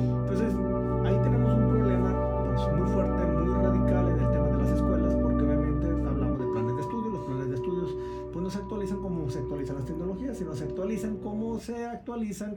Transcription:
0.00 6.37 B1 medium
0.00 6.37 B2 medium
0.00 6.39 B2 medium
0.00 6.38 G3 medium
0.00 11.60 D4 medium
0.00 9.42 A4 medium
0.00 11.60 D5 medium
6.39 11.60 B1 medium
6.39 11.60 B2 medium
6.39 11.60 B3 medium
6.39 11.60 F#4 medium
7.70 11.60 F#4 medium

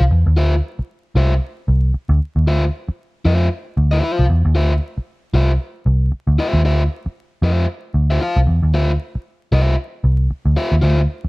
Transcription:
0.01 0.10 C2 medium
0.11 0.24 E2 medium
0.26 0.37 D#2 medium
0.37 0.60 D2 loud
0.37 0.53 F4 medium
0.37 0.53 C5 medium
0.37 0.53 E5 medium
0.79 muted picked electric bass stroke soft
1.15 1.38 C2 medium
1.15 1.32 F4 medium
1.15 1.32 C5 medium
1.15 1.33 E5 medium
1.68 1.91 C2 medium
1.94 muted picked electric bass stroke soft
2.09 2.18 D2 loud
2.36 2.46 D#2 medium
2.46 2.69 D2 loud
2.46 2.63 F4 medium
2.46 2.63 C5 medium
2.46 2.63 E5 loud
2.88 muted picked electric bass stroke soft
3.25 3.48 F2 medium
3.25 3.46 F4 medium
3.25 3.47 C5 medium
3.25 3.47 E5 medium
3.77 4.00 D2 medium
3.91 4.02 F4 medium
3.91 4.02 C5 medium
3.91 4.04 E5 medium
4.03 4.24 F4 medium
4.03 4.24 C5 medium
4.03 4.25 F5 medium
4.19 4.28 C2 medium
4.30 4.43 E2 medium
4.45 4.56 D#2 medium
4.55 4.78 D2 loud
4.55 4.71 F4 medium
4.55 4.72 C5 medium
4.55 4.72 E5 medium
4.98 muted picked electric bass stroke soft
5.34 5.56 C2 medium
5.34 5.50 F4 medium
5.34 5.50 C5 medium
5.34 5.51 E5 medium
5.86 6.09 C2 medium
6.12 muted picked electric bass stroke soft
6.27 6.37 D2 medium
6.38 6.60 F4 medium
6.38 6.60 C5 medium
6.38 6.60 E5 loud
6.53 6.64 D#2 loud
6.64 6.87 D2 loud
6.64 6.81 F4 medium
6.64 6.81 C5 medium
6.64 6.81 E5 loud
7.06 muted picked electric bass stroke soft
7.42 7.65 F2 medium
7.42 7.64 F4 medium
7.42 7.65 C5 medium
7.42 7.65 E5 medium
7.94 8.17 D2 medium
8.10 8.20 F4 medium
8.10 8.21 C5 medium
8.10 8.22 E5 medium
8.21 8.37 F4 medium
8.21 8.38 C5 medium
8.21 8.38 F5 loud
8.36 8.46 C2 loud
8.47 8.61 E2 medium
8.62 8.73 D#2 medium
8.73 8.96 D2 loud
8.73 8.90 F4 medium
8.73 8.90 C5 medium
8.73 8.90 E5 loud
9.15 muted picked electric bass stroke soft
9.52 9.75 C2 medium
9.52 9.73 F4 medium
9.52 9.74 C5 medium
9.52 9.74 E5 medium
10.04 10.27 C2 medium
10.31 muted picked electric bass stroke soft
10.45 10.55 D2 medium
10.57 10.73 F4 medium
10.57 10.73 C5 medium
10.57 10.73 E5 loud
10.72 10.81 D#2 medium
10.82 11.05 D2 medium
10.82 10.98 F4 medium
10.82 10.99 C5 loud
10.82 10.99 E5 medium
11.25 muted picked electric bass stroke soft

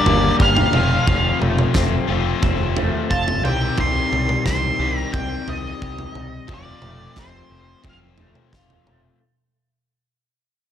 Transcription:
0.00 0.72 G2 medium
0.00 0.72 D3 medium
0.00 0.73 G3 medium
0.00 0.74 G3 medium
0.00 0.73 A#3 medium
0.00 0.73 D4 medium
0.00 0.74 D4 medium
0.00 0.73 G4 medium
0.00 0.35 D5 medium
0.06 0.30 G1 medium
0.06 0.74 A#3 medium
0.06 floor tom medium
0.39 0.64 G1 medium
0.39 0.73 G4 medium
0.39 1.39 F5 medium
0.39 kick loud
0.57 floor tom medium
0.73 0.98 F1 medium
0.73 1.05 F2 medium
0.73 2.07 F3 medium
0.73 2.08 A3 medium
0.73 2.09 C4 medium
0.73 2.06 F4 loud
0.73 mid tom medium
1.07 1.31 F1 medium
1.07 2.76 F2 medium
1.07 kick loud
1.07 floor tom medium
1.41 1.65 F1 medium
1.41 2.75 A3 medium
1.41 mid tom medium
1.59 mid tom medium
1.74 1.98 F1 medium
1.74 2.41 C4 medium
1.74 kick loud
1.74 snare medium
1.74 floor tom medium
2.07 2.32 F1 medium
2.07 3.43 F3 medium
2.07 3.43 A3 medium
2.07 3.46 C4 medium
2.07 3.42 F4 medium
2.11 3.43 F3 medium
2.41 2.90 F1 medium
2.41 4.45 C4 medium
2.41 kick loud
2.41 floor tom medium
2.76 3.44 A3 medium
2.76 floor tom medium
3.10 3.44 F1 medium
3.10 3.45 F4 medium
3.10 3.42 A5 medium
3.10 kick medium
3.28 floor tom medium
3.44 3.68 C2 medium
3.44 4.78 C3 medium
3.44 3.77 C3 medium
3.44 4.78 D#3 medium
3.44 4.79 G3 medium
3.44 4.80 C4 medium
3.44 4.78 G4 medium
3.44 3.76 G5 medium
3.44 mid tom medium
3.78 4.02 C2 medium
3.78 5.48 C3 medium
3.78 4.43 C6 loud
3.78 kick loud
3.78 floor tom medium
4.11 4.36 C2 medium
4.11 5.47 G3 medium
4.11 mid tom medium
4.29 mid tom medium
4.45 4.69 C2 medium
4.45 5.14 C4 medium
4.45 4.99 C6 medium
4.45 kick medium
4.45 snare medium
4.45 floor tom medium
4.79 5.03 C2 medium
4.79 6.15 C3 medium
4.79 6.49 D#3 medium
4.79 6.15 D#3 medium
4.79 6.14 G3 medium
4.79 6.50 C4 medium
4.79 6.13 G4 medium
4.99 5.16 A#5 medium
5.13 5.37 C2 medium
5.13 7.17 C4 medium
5.13 5.48 G5 medium
5.13 kick loud
5.13 floor tom medium
5.48 5.71 C2 medium
5.48 6.16 G3 medium
5.48 6.53 D#5 medium
5.48 floor tom medium
5.82 6.06 C2 medium
5.82 6.50 G4 medium
5.82 kick medium
5.98 floor tom medium
6.15 6.39 C2 medium
6.15 6.50 G3 medium
6.15 mid tom medium
6.48 6.73 F1 medium
6.48 8.19 F2 medium
6.48 7.81 F3 medium
6.48 7.83 A3 medium
6.48 7.83 C4 medium
6.48 7.84 F4 medium
6.48 kick loud
6.48 floor tom medium
6.54 7.22 D5 medium
6.82 7.06 F1 medium
6.82 8.18 A3 medium
6.82 mid tom medium
7.16 7.41 F1 medium
7.16 7.84 C4 medium
7.16 7.82 C5 medium
7.16 kick loud
7.16 snare medium
7.16 floor tom medium
7.50 7.74 F1 medium
7.50 9.21 F3 medium
7.83 8.32 F1 medium
7.83 9.18 F3 medium
7.83 9.18 A3 medium
7.83 9.19 C4 medium
7.83 9.21 C4 medium
7.83 9.19 F4 medium
7.83 kick loud
7.83 floor tom medium
7.90 7.98 F5 medium
8.18 8.87 A3 medium
8.18 floor tom medium
8.35 mid tom medium
8.53 8.77 F1 medium
8.53 9.22 F4 medium
8.53 kick medium
8.53 snare medium
8.70 floor tom medium
8.86 9.10 F1 medium
8.86 9.22 A3 medium
8.86 mid tom medium

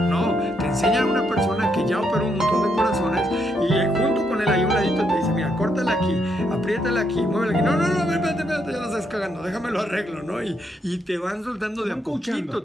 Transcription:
0.00 0.16 F2 medium
0.00 0.84 A4 medium
0.00 0.95 C5 medium
0.00 0.82 F5 medium
0.21 0.47 G3 medium
0.21 0.47 A3 soft
0.21 0.48 D4 medium
0.21 0.47 D#4 soft
0.21 0.47 F4 medium
0.59 0.92 C2 medium
0.84 1.33 A4 medium
0.84 1.37 F5 loud
0.99 1.25 G3 medium
0.99 1.25 A3 medium
0.99 1.25 D4 medium
0.99 1.25 D#4 medium
0.99 1.25 F4 medium
1.37 1.70 G2 medium
1.37 1.61 A#4 medium
1.37 1.63 G5 medium
1.63 1.99 C5 medium
1.63 2.02 A5 medium
1.76 2.02 G3 medium
1.76 2.02 A3 soft
1.76 2.02 A#3 soft
1.76 2.02 F4 medium
2.03 2.38 D5 medium
2.03 2.41 A#5 medium
2.15 2.48 D2 medium
2.40 2.76 D#5 medium
2.40 2.75 C6 loud
2.52 2.79 G3 medium
2.52 2.79 A3 soft
2.52 2.79 A#3 medium
2.52 2.79 F4 medium
2.78 3.14 C5 medium
2.78 3.17 A5 loud
2.92 3.25 C2 medium
3.17 3.53 A#4 medium
3.17 3.52 G5 medium
3.30 3.56 A#3 medium
3.30 3.57 C4 soft
3.30 3.57 E4 medium
3.55 3.61 F4 medium
3.55 3.60 D5 medium
3.69 4.02 G1 medium
3.69 3.93 G4 medium
3.69 3.94 E5 medium
3.95 4.43 G4 medium
3.95 4.42 E5 medium
4.08 4.34 A#3 medium
4.08 4.34 C4 soft
4.08 4.34 E4 medium
4.47 4.79 D2 medium
4.47 4.70 A4 medium
4.47 4.72 F#5 medium
4.70 4.99 A#4 medium
4.70 4.98 G5 loud
4.84 5.11 F#3 soft
4.84 5.11 C4 medium
4.84 5.11 D4 medium
4.84 5.11 D#4 medium
4.99 5.08 G#5 medium
5.09 5.58 C5 medium
5.09 5.57 A5 medium
5.23 5.56 A1 medium
5.23 5.56 A2 medium
5.61 5.87 F#3 medium
5.61 5.87 C4 soft
5.61 5.88 D4 medium
5.61 5.88 D#4 medium
5.87 7.12 C#5 medium
5.87 7.11 A#5 medium
6.00 6.33 F#2 medium
6.39 6.65 F#3 soft
6.39 6.65 G#3 soft
6.39 6.65 A#3 soft
6.39 6.65 E4 medium
6.77 7.10 C#2 medium
7.15 7.42 F#3 medium
7.15 7.42 G#3 soft
7.15 7.42 A#3 soft
7.15 7.43 E4 medium
7.49 10.50 F2 medium
7.49 10.53 D#3 medium
7.55 10.55 G3 medium
7.55 10.58 A3 medium
7.55 10.51 F5 medium
7.61 10.62 D4 medium

